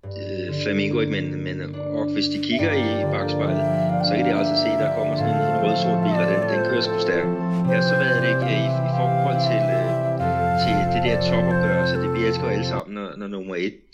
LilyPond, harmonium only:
<<
  \new Staff \with { instrumentName = "Harmonium" } { \time 3/4 \key g \dorian \tempo 4 = 70 r2. | g'2. | <a, a'>2. | g'2. |
a'2. | }
  \new Staff \with { instrumentName = "Harmonium" } { \clef bass \time 3/4 \key g \dorian << { r2. | bes2. | c'2.~ | c'2.~ |
c'2. | } \\ { r2. | f2.~ | f2. | e2. |
f2. | } >> }
>>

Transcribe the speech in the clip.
øh, Flamengo, ikke? Men, men og hvis de kigger i, i bagspejlet, så kan de altså se, der kommer sådan en, en rød-sort bil, og den, den kører sgu stærkt. Ja, så hvad er det ikke i, i forhold til, øh, til det der topopgør, altså det, vi elsker jo alle sammen, når, når nummer et